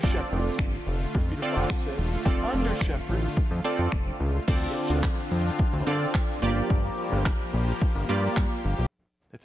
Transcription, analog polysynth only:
X:1
M:4/4
L:1/8
Q:1/4=108
K:Fmix
V:1 name="Analog polysynth"
[CFAd]2 z3 [CFAd]2 z | [CFAd]2 z3 [CFAd]2 z | [CFAd]2 z3 [CFAd]2 [B,FGd]- | [B,FGd]2 z3 [B,FGd]2 z |]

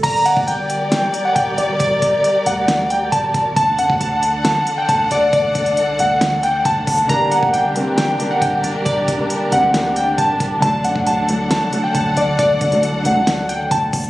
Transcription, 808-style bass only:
X:1
M:4/4
L:1/16
Q:1/4=136
K:Gm
V:1 name="808-style bass" clef=bass
G,,,3 D,, G,,,4- G,,, z3 G,,,2 G,,,2 | G,,,2 G,,,2 z2 D,,6 G,,,2 G,,,2 | D,,2 ^F,, D,, D,,4- D,, z3 D,,2 D,,2 | D,,2 D,,2 C,,2 D,,6 D,,2 D,,2 |
G,,,3 D,, G,,,4- G,,, z3 G,,,2 G,,,2 | G,,,2 G,,,2 z2 D,,6 G,,,2 G,,,2 | D,,2 ^F,, D,, D,,4- D,, z3 D,,2 D,,2 | D,,2 D,,2 C,,2 D,,6 D,,2 D,,2 |]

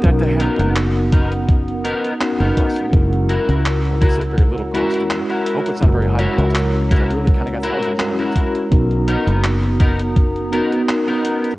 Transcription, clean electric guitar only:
X:1
M:4/4
L:1/16
Q:"Swing 16ths" 1/4=83
K:B
V:1 name="Clean electric guitar"
z2 [B,DA]2 z2 [B,DA] z3 [B,DA]2 z [B,DA]3 | z2 [EFA]2 z2 [EFA] z3 [EFA]2 z [EFA]3 | z2 [EFA]2 z2 [EFA] z3 [EFA]2 z [EFA]3 | z2 [B,DA]2 z2 [B,DA] z3 [B,DA]2 z [B,DA]3 |]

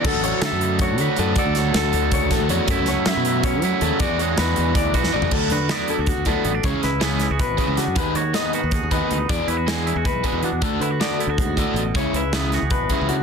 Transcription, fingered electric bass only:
X:1
M:7/8
L:1/16
Q:1/4=159
K:Dlyd
V:1 name="Fingered electric bass" clef=bass
D,, A,,,2 z D, F,,4- F,, D, z F,,2 | z D,,3 D,,2 D,,2 C,,2 A,,, D,, =F,, z | F,, C,,2 z F, B,,4- B,, F, z _E,, z | E,, E,,3 E,,2 E,,2 D,,2 B,,, E,, A,,, z |
D,,2 D,2 z3 D,,2 D,,2 z A,,,2 | C,, z C,,4- C,, C,,2 G,,, z C,, C, F,, | ^D,,2 ^D,2 z3 D,,2 D,,2 z =D,,2 | E,, z E,,4- E,, E,,2 B,,, z E,, E, E,, |
D,,2 D,2 z3 D,,2 D,,2 z A,,,2 | C,, z C,,4- C,, C,,2 G,,, z C,, C, z |]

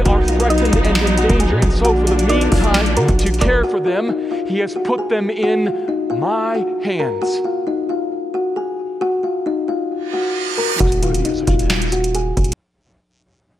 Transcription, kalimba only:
X:1
M:4/4
L:1/8
Q:1/4=134
K:Ebm
V:1 name="Kalimba"
[^F^f] [=F=f] [^D^d] [Ff]2 [^F^f] [Aa]2 | [Gg] [Ff] [Ee] [Ff]2 [Gg]2 [Bb] | [Gg] [Ff] [Ee] [Ff]2 [Gg] [Aa]2 | [Gg] [Ff] [Ee] [Ff]2 [Gg]2 [Bb] |
[Gg] [Ff] [Ee] [Ff]2 [Gg] [Aa]2 | [Gg] [Ff] [Ee] [Ff]2 [Gg]2 [Bb] | [Gg] [Ff] [Ee] [Ff]2 [Gg] [Aa]2 |]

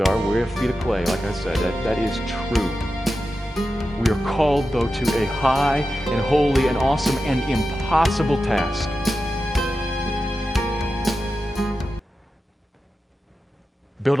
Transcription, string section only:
X:1
M:4/4
L:1/8
Q:1/4=60
K:Gphr
V:1 name="String section"
[F,FB]8 | [E,CD]8 | [F,A,C]8 |]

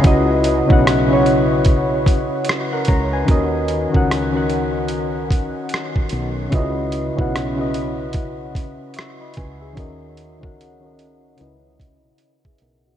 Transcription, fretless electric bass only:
X:1
M:4/4
L:1/16
Q:"Swing 16ths" 1/4=74
K:C#dor
V:1 name="Fretless electric bass" clef=bass
C,,3 B,,,8 z3 C,,2 | D,,3 C,,8 z3 B,,,2 | C,,3 B,,,8 z3 C,,2 | D,,3 C,,4- C,, C,,4 z2 B,,,2 |]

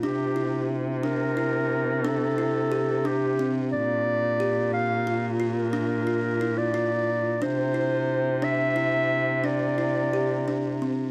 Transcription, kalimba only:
X:1
M:11/8
L:1/8
Q:1/4=89
K:Cmix
V:1 name="Kalimba"
D E2 D E2 D E G D C | z2 G2 F F D F E F2 | D E2 D E2 D E G D C |]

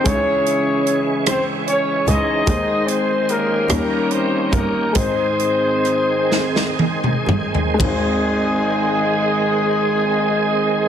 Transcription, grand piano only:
X:1
M:6/8
L:1/8
Q:3/8=46
K:Ab
V:1 name="Grand piano"
[A,DE_FA]6 | [A,Ec]3 [G,DEB]3 | [A,CEc]6 | [A,CEc]6 |]
V:2 name="Grand piano" clef=bass
D,3 z3 | E,3 E,3 | A,,3 z3 | A,,,6 |]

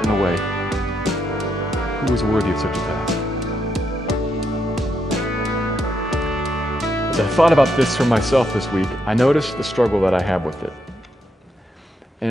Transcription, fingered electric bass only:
X:1
M:6/8
L:1/8
Q:3/8=59
K:D
V:1 name="Fingered electric bass" clef=bass
G,,,2 F,,, G,,,2 z | D,,2 A,,, A,,,2 z | A,,,2 F,,, A,,,2 z | D,,2 A,,,4 |
A,,,2 G,,, A,,,2 C,, | D,,2 C,,3 C,, |]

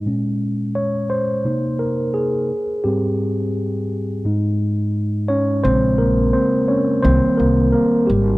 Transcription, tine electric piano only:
X:1
M:4/4
L:1/8
Q:"Swing 16ths" 1/4=86
K:Bbdor
V:1 name="Tine electric piano"
z2 d c2 B A2 | G4 z3 [Dd] | c [B,B] [Cc] [Dd] [Cc] [B,B] [B,B] [G,G] |]
V:2 name="Tine electric piano" clef=bass
[B,,A,D]3 z [C,B,E]3 z | [A,,G,C]3 z [A,,A,E]4 | [D,A,C]3 z [E,G,B,] z3 |]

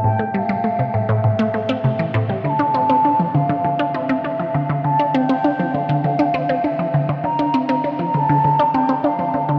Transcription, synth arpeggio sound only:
X:1
M:4/4
L:1/16
Q:1/4=100
K:Am
V:1 name="Synth arpeggio sound" clef=bass
A,, A, G, G, A, C, A,, A,, A,, A, A, C C, E, A,, G, | [K:Dm] D, D C C D F, D, D, D, D C C D F, D, D, | D, D C C D F, D, D, D, D C C D F, D, D, | D, D C C D F, D, D, D, D C C D F, D, D, |]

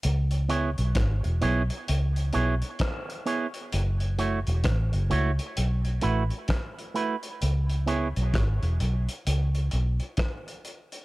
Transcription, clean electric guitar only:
X:1
M:4/4
L:1/8
Q:"Swing 16ths" 1/4=65
K:C#m
V:1 name="Clean electric guitar"
z [B,EGc] z [B,EGc] z [B,EGc] z [B,EGc] | z [A,EFc] z [A,EFc] z [A,EFB] z [A,EFB] | z [B,EGc] z6 |]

